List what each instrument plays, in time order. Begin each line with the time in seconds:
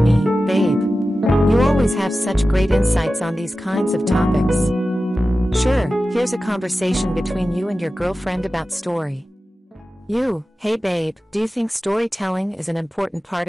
Already playing: analog synth bass A#1, tine electric piano G3 A#3 D4 F4, upright piano A#4
0.26 upright piano A4
0.54 tine electric piano A3 A#3 D4
0.58 tine electric piano F4
1.23 tine electric piano A3 C#4
1.29 analog synth bass F#1, tine electric piano E4 G#4
1.66 upright piano C#5
2.34 analog synth bass G#1
2.70 analog synth bass A1, upright piano B4
3.07 upright piano C#5
3.73 tine electric piano A3 C#4 E4
3.77 tine electric piano G#4
4.07 analog synth bass G#1, tine electric piano F#3 B3
4.12 tine electric piano D#4 F#4
4.49 upright piano B4
5.16 analog synth bass A#1
5.52 analog synth bass B1, upright piano A4
5.91 upright piano G#4
6.89 tine electric piano F#3 B3
6.93 analog synth bass E1, tine electric piano G3 D4 F#4
7.30 upright piano C#5
7.99 analog synth bass F#1
8.35 analog synth bass G1, upright piano B4
8.72 upright piano C#5
9.71 tine electric piano A3 C#4
9.75 analog synth bass F#1, tine electric piano E4
9.79 tine electric piano G#5
10.13 upright piano B4
10.82 analog synth bass G#1
11.17 analog synth bass A1, upright piano A4
11.53 upright piano A4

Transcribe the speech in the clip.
me, babe. You always have such great insights on these kinds of topics. Sure, here's a conversation between you and your girlfriend about story. You, hey babe, do you think storytelling is an important part